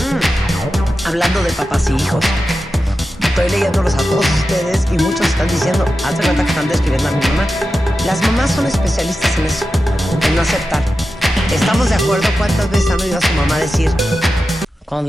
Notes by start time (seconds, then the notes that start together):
0.12 closed hi-hat, low conga
0.23 E2, kick, clap, closed hi-hat
0.36 G2, closed hi-hat
0.49 F#2, open hi-hat, low conga
0.61 E3, closed hi-hat
0.74 G3, kick, closed hi-hat
0.86 A2, closed hi-hat
0.99 open hi-hat
1.12 closed hi-hat
1.23 E2, kick, clap, closed hi-hat
1.36 G2, closed hi-hat
1.49 E2, open hi-hat
1.62 cross-stick, closed hi-hat
1.74 E2, kick, closed hi-hat
1.86 G2, cross-stick, closed hi-hat
1.99 F#2, open hi-hat
2.12 E3, closed hi-hat, low conga
2.23 G3, kick, clap, closed hi-hat
2.36 A2, closed hi-hat
2.48 clap, open hi-hat, low conga
2.62 closed hi-hat
2.74 E2, kick, closed hi-hat
2.87 G2, closed hi-hat
2.99 E2, open hi-hat
3.12 closed hi-hat
3.23 E2, kick, clap, closed hi-hat
3.36 G2, closed hi-hat
3.49 G2, open hi-hat
3.62 E2, cross-stick
3.74 E2 B2 E3 G3 E4, kick, closed hi-hat
3.87 G2, cross-stick, closed hi-hat
3.99 F#2 G4, open hi-hat
4.12 E3 G4, closed hi-hat, low conga
4.23 G3, kick, clap, closed hi-hat
4.37 A2, closed hi-hat
4.49 open hi-hat, low conga
4.62 closed hi-hat
4.74 E2, kick, closed hi-hat
4.87 G2, closed hi-hat
4.99 E2 E4, open hi-hat
5.11 E4, closed hi-hat
5.23 E2, kick, clap, closed hi-hat
5.37 G2, closed hi-hat
5.49 F#2, open hi-hat
5.62 E3, cross-stick, closed hi-hat
5.74 G3, kick, closed hi-hat
5.87 A2, cross-stick, closed hi-hat
5.99 open hi-hat
6.12 closed hi-hat, low conga
6.23 E2 D4, kick, clap, closed hi-hat
6.36 G2 D4, closed hi-hat
6.48 E2, clap, open hi-hat, low conga
6.62 closed hi-hat
6.74 E2, kick, closed hi-hat
6.87 G2, closed hi-hat
6.99 F#2, open hi-hat
7.11 E3, closed hi-hat
7.23 G3, kick, clap, closed hi-hat
7.36 A2, closed hi-hat
7.49 open hi-hat
7.62 cross-stick, closed hi-hat
7.74 E2, kick, closed hi-hat
7.86 G2, cross-stick, closed hi-hat
7.99 E2, open hi-hat
8.12 closed hi-hat, low conga
8.23 E2, kick, clap, closed hi-hat
8.37 G2, closed hi-hat
8.49 F#2, open hi-hat, low conga
8.61 E3, closed hi-hat
8.74 G3, kick, closed hi-hat
8.87 A2, closed hi-hat
8.99 open hi-hat
9.12 closed hi-hat
9.23 E2, kick, clap, closed hi-hat
9.36 G2, closed hi-hat
9.49 E2, open hi-hat
9.62 cross-stick, closed hi-hat
9.74 E2, kick, closed hi-hat
9.87 G2, cross-stick, closed hi-hat
9.99 F#2, open hi-hat
10.12 E3, closed hi-hat, low conga
10.23 G3, kick, clap, closed hi-hat
10.37 A2, closed hi-hat
10.48 clap, open hi-hat, low conga
10.62 closed hi-hat
10.74 E2, kick, closed hi-hat
10.87 G2, closed hi-hat
10.99 E2, open hi-hat
11.12 closed hi-hat
11.23 E2, kick, clap, closed hi-hat
11.37 G2, snare, closed hi-hat
11.49 F#2, open hi-hat
11.62 E3, snare, closed hi-hat
11.74 E2, kick, closed hi-hat, crash, cabasa
11.87 E2, cross-stick, closed hi-hat, cabasa
11.99 E3 G4, open hi-hat, cabasa
12.12 G4, low conga, cabasa
12.23 kick, clap, closed hi-hat, cabasa
12.37 E2, closed hi-hat, cabasa
12.49 A2, kick, open hi-hat, low conga, cabasa
12.62 E2, closed hi-hat, cabasa
12.74 E2 G4, kick, closed hi-hat, cabasa
12.87 E2 G4, closed hi-hat, cabasa
12.99 open hi-hat, cabasa
13.12 G3, closed hi-hat, cabasa
13.23 E2, kick, clap, closed hi-hat, cabasa
13.37 E2, cabasa
13.49 E3, open hi-hat, cabasa
13.62 cross-stick, cabasa
13.74 kick, closed hi-hat, cabasa
13.87 E2, cross-stick, closed hi-hat, cabasa
13.99 A2 B4, open hi-hat, cabasa
14.12 E2 B4, low conga, cabasa
14.23 E2, kick, clap, closed hi-hat, cabasa
14.37 E2, closed hi-hat, cabasa
14.49 open hi-hat, low conga, cabasa
14.62 G3, closed hi-hat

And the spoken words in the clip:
Mm. Hablando de papás y hijos. Estoy leyéndolos a todos ustedes y muchos están diciendo, hazte cuenta que están describiendo a mi mamá. Las mamás son especialistas en eso, en no aceptar. ¿Estamos de acuerdo? ¿Cuántas veces han oído a su mamá decir, cuando